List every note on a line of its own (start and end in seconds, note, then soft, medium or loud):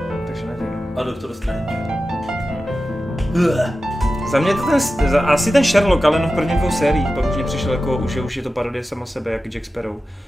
0.00 0.11 E2 medium
0.00 0.14 G#3 soft
0.00 0.14 D4 soft
0.00 0.14 F4 soft
0.00 0.11 B4 medium
0.10 0.58 A1 medium
0.10 1.05 A4 medium
0.59 1.45 A3 medium
0.59 1.46 C4 medium
0.59 1.46 E4 medium
1.47 1.69 A0 medium
1.47 1.69 A1 medium
1.47 1.69 E5 medium
1.68 1.89 A3 soft
1.68 1.89 C4 soft
1.68 1.89 E4 soft
1.68 1.90 F5 medium
1.89 2.11 A0 medium
1.89 2.11 A1 medium
1.89 2.10 G5 medium
2.09 2.29 A3 soft
2.09 2.29 C4 soft
2.09 2.29 E4 soft
2.09 2.30 A5 medium
2.29 2.49 A0 medium
2.29 2.49 A1 soft
2.29 2.49 F5 loud
2.48 2.67 A3 soft
2.48 2.67 C4 soft
2.48 2.67 E4 soft
2.48 2.68 E5 medium
2.67 2.87 C1 soft
2.67 2.87 C2 medium
2.67 3.84 C5 medium
2.88 3.06 A3 soft
2.88 3.06 E4 soft
3.08 3.27 C1 medium
3.08 3.27 C2 medium
3.28 3.45 A3 soft
3.28 3.45 E4 soft
3.47 3.65 C1 medium
3.47 3.65 C2 medium
3.66 3.82 A3 soft
3.66 3.83 E4 soft
3.83 4.03 D1 soft
3.83 4.03 D2 medium
3.83 4.03 A5 loud
4.01 4.22 A3 soft
4.01 4.22 D4 soft
4.01 4.22 F4 soft
4.01 4.23 B5 medium
4.22 4.44 D1 medium
4.22 4.44 D2 medium
4.22 4.44 C6 loud
4.43 4.63 A3 soft
4.43 4.63 D4 soft
4.43 4.63 F4 soft
4.43 4.63 D6 loud
4.63 4.83 D1 medium
4.63 4.83 D2 medium
4.63 4.82 B5 loud
4.80 4.99 A3 soft
4.80 4.99 D4 soft
4.80 5.00 F4 soft
4.80 5.00 A5 medium
4.99 5.19 F1 medium
4.99 5.19 F2 medium
4.99 6.12 F5 loud
5.20 5.37 A3 soft
5.20 5.37 D4 soft
5.20 5.37 F4 soft
5.39 5.57 F1 medium
5.39 5.57 F2 medium
5.58 5.75 A3 medium
5.58 5.75 D4 medium
5.58 5.75 F4 medium
5.76 5.94 F1 medium
5.76 5.94 F2 medium
5.96 6.12 A3 soft
5.96 6.12 D4 soft
5.96 6.12 F4 medium
6.12 6.31 F1 medium
6.12 6.31 F2 medium
6.12 6.31 E5 loud
6.30 6.49 A3 medium
6.30 6.49 C4 medium
6.30 6.49 F4 medium
6.30 6.50 F5 medium
6.49 6.70 F1 medium
6.49 6.70 F2 medium
6.49 6.69 G5 loud
6.69 6.87 A3 medium
6.69 6.87 C4 soft
6.69 6.87 F4 medium
6.69 6.88 A5 loud
6.86 7.06 F1 medium
6.86 7.06 F2 medium
6.86 7.05 G5 loud
7.05 7.23 A3 soft
7.05 7.23 C4 soft
7.05 7.24 F4 medium
7.05 7.24 F5 medium
7.23 7.42 F#1 medium
7.23 7.42 F#2 medium
7.23 8.29 D5 loud
7.43 7.61 A3 soft
7.43 7.61 C4 medium
7.43 7.61 A4 medium
7.63 7.82 F#1 medium
7.63 7.82 F#2 medium
7.82 8.00 A3 soft
7.82 8.00 C4 soft
7.82 8.01 A4 soft
8.02 8.21 F#1 medium
8.02 8.21 F#2 medium
8.21 8.29 A3 soft
8.21 8.29 C4 soft
8.21 8.29 A4 soft